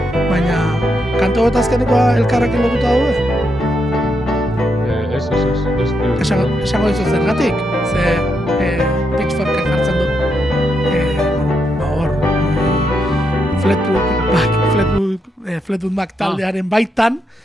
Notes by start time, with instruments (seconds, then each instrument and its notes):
Already playing: tonewheel organ D#3 B3 C4 F#4 A4, alto saxophone F#4
0.13 fingered electric bass G1, grand piano G2 B3 E4 G4 B4, tonewheel organ E3 G3 G4 B4, alto saxophone E4
0.38 alto saxophone F#4
0.48 grand piano B3 E4 G4 A4
0.56 fingered electric bass A1, alto saxophone G4
0.82 fingered electric bass A1, grand piano B3 E4 G4 B4
1.01 fingered electric bass B1
1.13 grand piano B3 E4 G4 B4
1.44 fingered electric bass G1
1.55 grand piano B3 E4 G4 A4
1.69 fingered electric bass G#1
1.86 fingered electric bass A1, grand piano A2 C#4 E4 G4 A4, tonewheel organ A3 C#4 G4 A4
2.20 grand piano C#4 E4 G4 B4
2.31 fingered electric bass B1, alto saxophone E4
2.54 grand piano C#4 E4 G4 B4, alto saxophone C#5
2.75 fingered electric bass C#2, alto saxophone B4
2.85 grand piano C#4 E4 G4 A4
3.18 fingered electric bass C2
3.28 grand piano C#4 E4 G4 A4
3.42 fingered electric bass C#2, alto saxophone A4
3.59 fingered electric bass D2, grand piano D3 A3 D4 F#4 A4, tonewheel organ D3 F#3 F#4
3.92 grand piano A3 D4 F#4 A4
4.03 fingered electric bass B1
4.26 grand piano A3 D4 F#4 A4
4.46 fingered electric bass A1
4.57 grand piano A3 D4 F#4 B4
4.89 fingered electric bass E2, grand piano E4 C5
5.14 grand piano F#4 D5
5.31 fingered electric bass G1, grand piano G2 B3 D4 G4 B4, tonewheel organ G3 B3 G4 B4
5.65 grand piano B3 D4 G4 B4
5.76 fingered electric bass B1, alto saxophone G4
5.99 grand piano B3 D4 G4 B4, alto saxophone A4
6.19 fingered electric bass D2
6.30 grand piano B3 D4 G4 B4
6.45 alto saxophone B4
6.62 fingered electric bass B1
6.73 grand piano B3 D4 G4 B4
6.87 alto saxophone F#4
7.04 fingered electric bass D#2, tonewheel organ D#3 A#3 A#4, grand piano D#3 A#3 D#4 G4 A#4, alto saxophone G4
7.30 alto saxophone D#5
7.38 grand piano A#3 D#4 G4 A4
7.42 alto saxophone C#5
7.49 fingered electric bass A#1, alto saxophone D5
7.72 grand piano A#3 D#4 G4 C5
7.92 fingered electric bass G1, grand piano G2, tonewheel organ D3 B3 F4 G4
8.04 grand piano D4 F4 G4 B4
8.17 fingered electric bass F1
8.35 fingered electric bass A#1
8.47 grand piano D4 F4 G4 B4
8.60 fingered electric bass B1
8.78 fingered electric bass C2, grand piano C3 C4 D#4 G4 C5, tonewheel organ D#3 C4 G4 C5
9.12 grand piano C4 D#4 G4 C5
9.20 fingered electric bass D#2, alto saxophone G4
9.45 grand piano C4 D#4 G4 B4, alto saxophone D#5
9.64 fingered electric bass D2, tonewheel organ D3 C4 E4 A4, grand piano D3, alto saxophone C5
9.76 grand piano D4 E4 G4 C5
9.90 fingered electric bass C2
10.08 fingered electric bass C2
10.19 grand piano D4 E4 G4 C5
10.32 fingered electric bass C#2, alto saxophone B4
10.50 fingered electric bass D2, grand piano D3 B3 D4 G4 B4, tonewheel organ B3 G4 B4
10.84 grand piano B3 D4 G4 B4
10.94 fingered electric bass C2
11.17 grand piano B3 D4 G4 D5
11.37 fingered electric bass D2, grand piano D3, tonewheel organ F#3 A3 F#4 A4
11.48 grand piano A3 D4 F#4 A4
11.80 fingered electric bass F1, grand piano E4 C5
12.04 fingered electric bass F#1, grand piano F#4 D5
12.22 fingered electric bass G1, grand piano G2 B3 D4 F#4 G4, tonewheel organ G3 D5 F#5 B5, horn section B3 D4 G4
12.55 grand piano B3 D4 F#4 G4, horn section D4 F#4 A4
12.66 fingered electric bass B1
12.88 grand piano B3 D4 F#4 G4, horn section B4
13.08 fingered electric bass D2, horn section B3 D4 G4
13.33 grand piano B3 D4 F#4 G4
13.52 fingered electric bass F#2
13.63 grand piano B3 D4 F#4 A4
13.77 fingered electric bass G2, horn section G4
13.94 fingered electric bass B1, grand piano B2 B3 D#4 F#4 A4, horn section D#4 F#4 B4, tonewheel organ A4 D#5
14.19 horn section D#4 F#4 A4
14.27 grand piano B3 D#4 F#4 B4
14.38 fingered electric bass A1
14.61 grand piano B3 D#4 F#4 A4
14.80 fingered electric bass F#1